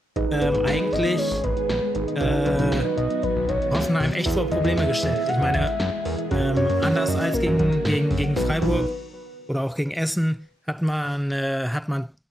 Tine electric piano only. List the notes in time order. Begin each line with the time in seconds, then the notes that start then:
0.16 D#4 G#4 B4
0.54 D#4 G#4 B4
1.95 D#4 G#4 B4
2.21 D#4 F#4 B4
2.59 D#4 F#4 B4
2.85 D#4 F#4 B4
4.26 E4 G#4 B4
4.64 E4 G#4 B4
6.05 E4 G#4 A#4
6.31 C#4 F#4 A#4
6.69 C#4 F#4 A#4
6.95 C#4 F#4 A#4
8.36 D#4 F#4 B4
8.62 D#4 F#4 B4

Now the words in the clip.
ähm, eigentlich äh, Hoffenheim echt vor Probleme gestellt. Ich meine, ähm, anders als gegen, gegen, gegen Freiburg oder auch gegen Essen hat man, äh, hat man,